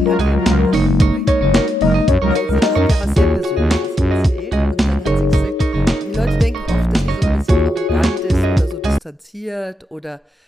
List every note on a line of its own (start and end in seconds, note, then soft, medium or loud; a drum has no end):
0.00 0.16 F#3 medium
0.00 0.16 G#3 medium
0.00 0.16 C#4 soft
0.00 0.17 F4 medium
0.00 0.51 D#5 medium
0.05 0.17 F#3 loud
0.05 0.17 F4 loud
0.05 0.17 A#4 loud
0.05 muted clean electric guitar stroke medium
0.19 0.38 C#2 medium
0.19 0.34 F#4 medium
0.19 0.32 G#4 medium
0.19 0.32 D#5 medium
0.19 closed hi-hat medium
0.32 0.71 F#3 loud
0.32 0.71 F4 medium
0.32 0.71 A#4 loud
0.32 muted clean electric guitar stroke soft
0.46 0.65 C#2 loud
0.46 muted clean electric guitar stroke soft
0.46 snare loud
0.46 closed hi-hat medium
0.60 muted clean electric guitar stroke medium
0.72 1.12 F#1 medium
0.72 1.80 G#3 medium
0.72 1.80 A#3 medium
0.72 0.88 D#4 medium
0.72 1.81 D#4 medium
0.72 0.87 A#4 medium
0.72 0.85 C#5 loud
0.72 open hi-hat medium
0.87 muted clean electric guitar stroke soft
1.00 1.15 D#4 medium
1.00 1.16 A#4 medium
1.00 1.16 C#5 medium
1.00 kick loud
1.00 closed hi-hat medium
1.27 1.39 D#4 medium
1.27 1.39 A#4 medium
1.27 1.83 C#5 loud
1.27 1.40 C#5 medium
1.27 kick medium
1.27 closed hi-hat medium
1.41 1.60 F#1 medium
1.41 1.53 D#4 medium
1.41 1.53 A#4 medium
1.41 1.52 C#5 medium
1.54 1.66 F#3 medium
1.54 1.69 D#4 medium
1.54 1.66 D#4 medium
1.54 1.66 A#4 medium
1.54 1.68 A#4 medium
1.54 1.67 C#5 medium
1.54 snare loud
1.54 closed hi-hat medium
1.68 muted clean electric guitar stroke soft
1.68 closed hi-hat medium
1.81 2.00 F#1 medium
1.81 1.93 F#3 loud
1.81 2.06 G#3 medium
1.81 2.06 A#3 soft
1.81 1.93 D#4 medium
1.81 2.06 D#4 medium
1.81 1.93 A#4 loud
1.81 2.09 D#5 loud
1.81 muted clean electric guitar stroke soft
1.81 open hi-hat medium
1.94 2.07 D#4 soft
1.94 2.07 A#4 medium
1.94 2.06 D#5 medium
2.08 2.18 F#2 loud
2.08 2.36 C#5 loud
2.08 muted clean electric guitar stroke soft
2.08 kick loud
2.08 closed hi-hat medium
2.22 2.32 C#2 medium
2.22 2.33 F#3 loud
2.22 2.33 D#4 loud
2.22 2.34 D#4 soft
2.22 2.33 A#4 loud
2.22 2.34 A#4 medium
2.22 2.33 C#5 medium
2.35 2.50 D#4 medium
2.35 2.49 A#4 medium
2.35 2.48 A#4 medium
2.35 2.48 C#5 loud
2.35 closed hi-hat medium
2.49 2.59 C#2 medium
2.49 2.88 F#3 medium
2.49 2.88 D#4 medium
2.49 2.63 A#4 medium
2.49 2.88 A#4 loud
2.49 muted clean electric guitar stroke soft
2.62 2.88 D#5 medium
2.62 muted clean electric guitar stroke soft
2.62 snare loud
2.62 closed hi-hat medium
2.75 2.86 F#2 loud
2.75 2.88 D#4 medium
2.75 2.89 A#4 medium
2.75 2.90 C#5 medium
2.89 3.01 D#4 medium
2.89 3.01 A#4 medium
2.89 3.02 D#5 medium
2.89 kick loud
2.89 open hi-hat medium
3.03 3.13 C#2 medium
3.03 muted clean electric guitar stroke soft
3.03 closed hi-hat medium
3.16 3.36 D#2 loud
3.16 5.02 F4 medium
3.16 3.31 F#4 medium
3.16 5.02 F#4 medium
3.16 5.02 G#4 medium
3.16 3.32 G#4 medium
3.16 5.02 C#5 medium
3.16 3.32 C#5 medium
3.16 kick loud
3.16 closed hi-hat medium
3.43 3.55 F#4 medium
3.43 3.55 G#4 medium
3.43 3.56 C#5 medium
3.43 closed hi-hat medium
3.57 3.76 D#2 loud
3.57 3.69 F#4 soft
3.57 3.69 G#4 medium
3.57 3.68 D#5 medium
3.70 3.85 F#4 medium
3.70 3.84 G#4 medium
3.70 3.83 C#5 medium
3.70 snare loud
3.70 closed hi-hat medium
3.84 muted clean electric guitar stroke soft
3.84 closed hi-hat medium
3.97 4.26 F#2 medium
3.97 muted clean electric guitar stroke soft
3.97 kick medium
3.97 closed hi-hat medium
4.11 4.23 F#4 medium
4.11 4.23 G#4 medium
4.11 4.23 D#5 medium
4.24 kick loud
4.24 closed hi-hat medium
4.38 muted clean electric guitar stroke soft
4.51 4.71 C#2 medium
4.51 4.66 F#4 medium
4.51 4.65 G#4 medium
4.51 4.65 D#5 medium
4.51 closed hi-hat medium
4.65 muted clean electric guitar stroke soft
4.79 4.98 C#2 medium
4.79 muted clean electric guitar stroke soft
4.79 snare loud
4.79 closed hi-hat medium
4.92 muted clean electric guitar stroke soft
5.05 5.44 F#1 medium
5.05 5.20 D#4 medium
5.05 7.18 D#4 medium
5.05 7.18 G#4 medium
5.05 5.19 A#4 medium
5.05 7.18 A#4 medium
5.05 7.19 C#5 medium
5.05 5.18 C#5 medium
5.05 closed hi-hat medium
5.19 muted clean electric guitar stroke soft
5.33 5.48 D#4 medium
5.33 5.48 A#4 medium
5.33 5.48 C#5 medium
5.33 kick loud
5.33 closed hi-hat medium
5.59 5.71 D#4 medium
5.59 5.72 A#4 medium
5.59 5.72 C#5 medium
5.59 kick medium
5.59 closed hi-hat medium
5.73 5.93 F#1 medium
5.73 5.85 D#4 medium
5.73 5.85 A#4 medium
5.73 5.85 C#5 medium
5.87 6.02 D#4 medium
5.87 6.00 A#4 medium
5.87 5.99 C#5 medium
5.87 snare loud
5.87 closed hi-hat medium
6.00 muted clean electric guitar stroke soft
6.00 closed hi-hat medium
6.14 6.43 F#1 medium
6.14 muted clean electric guitar stroke soft
6.14 closed hi-hat medium
6.27 6.40 D#4 medium
6.27 6.39 A#4 medium
6.27 6.39 D#5 medium
6.41 muted clean electric guitar stroke soft
6.41 kick loud
6.41 closed hi-hat medium
6.55 6.66 D#4 medium
6.55 6.66 A#4 medium
6.55 6.66 C#5 medium
6.68 6.96 A#1 medium
6.68 6.83 D#4 medium
6.68 6.81 A#4 medium
6.68 6.80 C#5 medium
6.68 closed hi-hat medium
6.81 muted clean electric guitar stroke soft
6.95 7.14 F#1 medium
6.95 muted clean electric guitar stroke soft
6.95 snare loud
6.95 closed hi-hat medium
7.08 7.21 D#4 medium
7.08 7.22 A#4 medium
7.08 7.23 C#5 medium
7.22 7.41 C#2 medium
7.22 7.33 D#4 medium
7.22 7.34 A#4 medium
7.22 7.34 D#5 medium
7.22 kick medium
7.22 closed hi-hat medium
7.36 muted clean electric guitar stroke soft
7.48 7.68 D#2 loud
7.48 8.98 F4 medium
7.48 7.64 F#4 medium
7.48 8.98 F#4 medium
7.48 7.64 G#4 medium
7.48 8.98 G#4 medium
7.48 8.98 C#5 medium
7.48 7.64 C#5 medium
7.48 kick loud
7.48 closed hi-hat medium
7.76 7.87 F#4 medium
7.76 7.88 G#4 medium
7.76 7.88 C#5 medium
7.76 closed hi-hat medium
7.89 8.09 D#2 medium
7.89 8.02 F#4 medium
7.89 8.01 G#4 medium
7.89 8.01 D#5 medium
8.03 8.18 F#4 medium
8.03 8.17 G#4 medium
8.03 8.15 C#5 medium
8.03 snare medium
8.03 closed hi-hat medium
8.17 muted clean electric guitar stroke soft
8.17 closed hi-hat medium
8.30 8.59 F#2 medium
8.30 muted clean electric guitar stroke soft
8.30 kick medium
8.30 closed hi-hat medium
8.43 8.56 F#4 soft
8.43 8.56 G#4 soft
8.43 8.55 D#5 medium
8.57 kick loud
8.57 closed hi-hat medium
8.71 muted clean electric guitar stroke soft
8.84 8.98 C#2 medium
8.84 8.98 F#4 medium
8.84 8.98 G#4 medium
8.84 8.97 D#5 medium
8.84 closed hi-hat medium